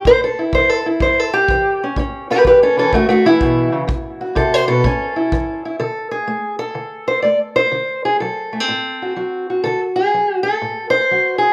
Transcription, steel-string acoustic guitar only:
Already playing: C#4
0.06 A2 C5
0.24 A4
0.39 E4
0.53 E3 C5
0.69 A4
0.86 E4
1.01 E3 C5
1.20 A4
1.33 G4
1.50 E3
1.84 C#4
1.97 A2 C#4
2.30 C#4 G4 B4
2.44 E3 G4 B4
2.63 C#4 A4
2.77 E3 C#4 A4
2.93 E3 A3 F#4
3.09 A3 F#4
3.25 E3 E4
3.42 B2
3.72 C#3
3.87 D3
4.21 F#4
4.35 C3 A4
4.54 C5
4.68 B2 A4
4.84 A2 C#4
5.16 E4
5.33 E3
5.65 E4
5.79 D3 A4
6.11 G#4
6.27 A3
6.59 A4
6.75 D3
7.08 C5
7.22 A3 D5
7.56 C5
7.72 D3
8.05 G#4
8.20 F#3 A4
8.53 A3
8.60 C4
8.68 A2
9.02 F#4
9.16 F#3 F#4
9.50 F#4
9.64 D3 A4
9.96 G#4
10.14 F#3
10.43 A4
10.62 A2
10.90 C5
11.11 F#3 F#4
11.38 G#4

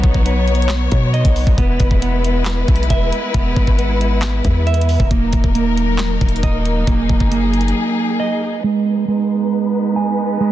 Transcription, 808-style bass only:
0.04 B1
0.92 B2
1.25 B1
1.47 B1
1.58 E1
1.80 E1
2.68 B1
2.90 E1
3.34 E1
3.56 G#1
4.45 E2
5.00 E1
5.11 D#1
5.33 D#1
5.44 D#1
6.21 D#1
6.43 D#1
6.87 D#1
7.09 D#1
7.20 F#1

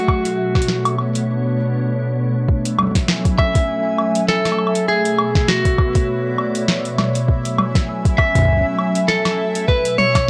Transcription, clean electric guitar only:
Already playing: F#4
3.39 E5
4.28 A4
4.88 G#4
5.48 F#4
8.18 E5
9.08 A4
9.68 B4
9.98 C#5

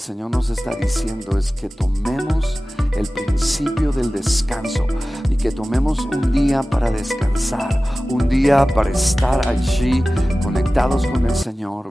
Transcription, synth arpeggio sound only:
0.33 E4
0.58 B4
0.71 D5
0.82 B4
0.96 E4
2.05 B3
2.19 F#4
2.30 E4
2.43 D5
2.79 D4
2.93 B4
3.17 B4
3.28 E4
3.42 E4
3.66 E4
3.77 D4
4.26 E4
4.51 B4
4.65 D5
4.75 B4
4.89 E4
5.98 B3
6.12 F#4
6.23 E4
6.37 D5
6.72 D4
6.86 B4
7.10 B4
7.21 E4
7.35 E4
7.60 E5
7.71 E5
8.20 E4
8.44 B4
8.58 D5
8.69 B4
8.83 E4
9.92 B3
10.06 G4
10.16 E4
10.30 D5
10.66 D4
10.79 B4
11.04 B4
11.15 E4
11.29 E4

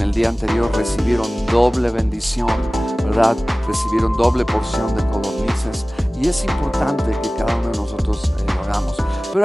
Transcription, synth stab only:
Already playing: G3 D4 E4 B4
0.48 G3 D4 E4 B4
0.74 G3 D4 E4 B4
0.98 G3 C4 E4 A4
2.48 G3 C4 E4 A4
2.73 G3 C4 E4 A4
2.98 G3 C4 E4 A4
4.49 G3 C4 E4 A4
4.74 G3 C4 E4 A4
4.98 G3 C4 E4 A4
6.49 G3 C4 E4 A4
6.74 G3 C4 E4 A4
6.99 G3 C4 E4 A4
8.99 G3 D4 E4 B4

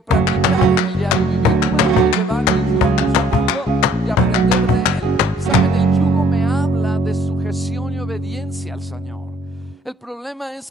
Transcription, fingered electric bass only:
0.10 F#1
0.36 F#1
0.61 F#1
0.95 F#1
1.20 F1
1.46 D2
1.71 D2
1.96 D2
2.31 D2
2.55 C#2
2.81 C#2
3.07 C#2
3.33 C#2
3.66 C#2
3.92 A#1
4.17 B1
4.43 B1
4.69 B1
4.86 F#1
5.02 F#1
5.20 G#1
5.37 F#1
5.53 F#1

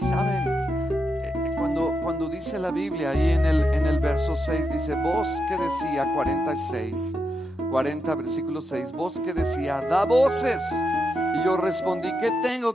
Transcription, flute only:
0.01 G5
0.46 F#5
0.69 E5
0.92 E5
3.14 D#5
3.36 D#5
4.01 E5
4.45 D#5
4.67 E5
4.89 F#5
5.35 G#5
5.58 B5
5.80 G#5
9.39 D#5
9.54 F#5
9.60 E5
10.26 F#5
10.70 G#5
11.15 F#5
11.59 E5
12.03 F#5
12.27 A5

